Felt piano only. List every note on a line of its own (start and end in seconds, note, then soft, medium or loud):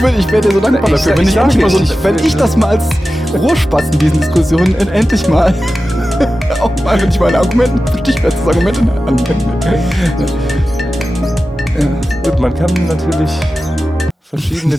0.00 0.03 D#3 medium
0.00 0.68 D#3 medium
0.00 0.07 C#4 medium
0.00 0.11 G4 loud
0.07 0.70 C#4 medium
0.11 0.72 G4 medium
0.70 1.13 D#3 medium
0.70 1.14 C#4 medium
0.74 1.15 G4 loud
1.50 1.57 D#3 medium
1.50 1.58 C#4 medium
1.54 1.77 D#3 medium
1.54 1.59 G4 loud
1.60 1.80 C#4 medium
1.60 1.81 G4 loud
1.79 2.44 D#3 medium
1.79 2.46 C#4 medium
1.86 2.48 G4 medium
2.46 2.89 D#3 loud
2.46 2.90 C#4 medium
2.50 2.91 G4 loud
3.25 3.32 D#3 medium
3.25 3.33 C#4 medium
3.25 3.34 G4 medium
3.33 3.52 D#3 medium
3.33 3.55 C#4 medium
3.37 3.56 G4 loud
3.54 4.19 D#3 medium
3.54 4.21 C#4 medium
3.62 4.23 G4 medium
4.21 4.64 D#3 medium
4.21 4.65 C#4 medium
4.21 4.66 G4 loud
5.01 5.07 D#3 medium
5.01 5.08 C#4 medium
5.01 5.09 G4 medium
5.09 5.29 D#3 medium
5.09 5.30 C#4 medium
5.09 5.31 G4 loud
5.28 5.94 C#3 medium
5.28 5.96 A#3 medium
5.36 5.98 G#4 medium
5.96 6.39 C#3 medium
5.96 6.40 A#3 medium
6.00 6.41 G#4 loud
6.76 6.82 C#3 medium
6.76 6.84 A#3 medium
6.80 7.02 C#3 medium
6.80 6.85 G#4 loud
6.86 7.06 A#3 medium
6.86 7.07 G#4 loud
7.04 7.69 C#3 medium
7.04 7.71 A#3 medium
7.12 7.73 G#4 medium
7.71 8.14 C#3 loud
7.71 8.15 A#3 medium
7.71 8.16 G#4 loud
8.51 8.58 C#3 medium
8.51 8.59 A#3 medium
8.55 8.78 C#3 medium
8.55 8.60 G#4 medium
8.61 8.81 A#3 medium
8.61 8.82 G#4 loud
8.79 9.45 C#3 medium
8.83 9.47 A#3 medium
8.83 9.49 G#4 medium
9.47 9.89 C#3 medium
9.47 9.90 A#3 medium
9.47 9.91 G#4 loud
10.26 10.32 C#3 medium
10.26 10.34 A#3 medium
10.30 10.53 C#3 medium
10.30 10.35 G#4 loud
10.36 10.56 A#3 medium
10.36 10.57 G#4 loud
10.54 11.20 C#3 medium
10.54 11.22 A#3 medium
10.62 11.24 G#4 medium
11.21 11.64 C#3 loud
11.21 11.65 A#3 medium
11.21 11.66 G#4 loud
12.01 12.07 C#3 medium
12.01 12.09 A#3 medium
12.01 12.10 G#4 medium
12.09 12.30 C#3 medium
12.09 12.31 A#3 medium
12.13 12.32 G#4 loud
12.29 12.95 D#3 medium
12.33 12.97 C#4 medium
12.37 12.99 G4 medium
12.96 13.39 D#3 medium
12.96 13.40 C#4 medium
12.96 13.41 G4 loud
13.76 13.82 D#3 medium
13.76 13.84 C#4 medium
13.76 13.85 G4 loud
13.84 14.03 D#3 medium
13.84 14.06 C#4 medium
13.84 14.07 G4 loud
14.05 14.11 D#3 medium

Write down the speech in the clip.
will, ich wäre dir so dankbar Na, dafür, sag- wenn ich ich, endlich mal so, ich- wenn ich das mal als Rohrspaß in diesen Diskussionen en- endlich mal auch mal, wenn ich meine Argumente, das Argument Hand hätte. Gut, man kann natürlich verschiedene